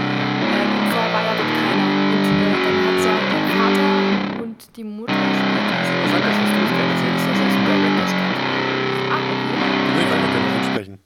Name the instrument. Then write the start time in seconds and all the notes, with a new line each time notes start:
distorted electric guitar
Already playing: C2 G2 C3
0.42 C#2 G#2 C#3
0.91 A#2 F3 A#3
1.39 D#2 A#2 D#3
1.71 G2 D3 G3
2.52 F#2 C#3 F#3
3.17 C2 G2
3.32 G#2 D#3
3.48 G2 D3 G3
4.12 C2 G2
5.08 C2 G2 C3
5.56 C#2 G#2
5.71 F2 C3 F3
6.04 C2 G2
6.20 C#2 G#2 C#3
6.69 F2 C3 F3
7.33 C2 G2 C3
7.65 G2 D3 G3
7.98 F#2 C#3 F#3
8.29 C2 G2 C3
9.57 C2 G2 C3